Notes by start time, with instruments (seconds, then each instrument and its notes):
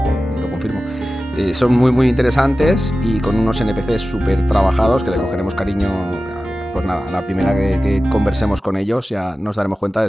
Already playing: steel-string acoustic guitar C4 D4 G4, upright piano D#5
0.05 upright bass D2, steel-string acoustic guitar D3, upright piano A#3 C4 C5
0.13 upright piano D4
0.37 steel-string acoustic guitar C4
0.55 upright bass D#2
0.69 upright bass D2, steel-string acoustic guitar D4
1.01 steel-string acoustic guitar G#4
1.19 steel-string acoustic guitar A#4
1.33 steel-string acoustic guitar D4
1.64 upright bass C2, steel-string acoustic guitar C4
1.96 steel-string acoustic guitar D4
2.28 steel-string acoustic guitar A#4
2.59 upright bass F1, steel-string acoustic guitar F3, upright piano G3 F4
2.63 upright piano G#3 C5
2.92 steel-string acoustic guitar C4
3.24 steel-string acoustic guitar F4, tambourine
3.56 steel-string acoustic guitar G#4
3.89 steel-string acoustic guitar F4
4.19 upright bass C2, steel-string acoustic guitar C4
4.52 steel-string acoustic guitar F4, tambourine
4.83 upright bass D2, upright piano G#3 F4 A#4, steel-string acoustic guitar G#4
5.14 upright bass D#2, upright piano A#3 F4
5.18 upright piano D#5
5.49 steel-string acoustic guitar A#3
5.65 upright bass F2
5.80 upright bass D#2, steel-string acoustic guitar F4, tambourine
6.12 steel-string acoustic guitar A#4
6.44 steel-string acoustic guitar F4
6.76 upright bass D2, steel-string acoustic guitar A#3
7.08 steel-string acoustic guitar F4, tambourine
7.39 upright bass C2, steel-string acoustic guitar C3, upright piano C4 D#4 D5
7.72 steel-string acoustic guitar C3
8.04 steel-string acoustic guitar C4
8.36 steel-string acoustic guitar D4, tambourine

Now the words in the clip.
lo confirmo, son muy, muy interesantes y con unos NPCs súper trabajados que les cogeremos cariño, pues nada, a la primera que, que conversemos con ellos ya nos daremos cuenta de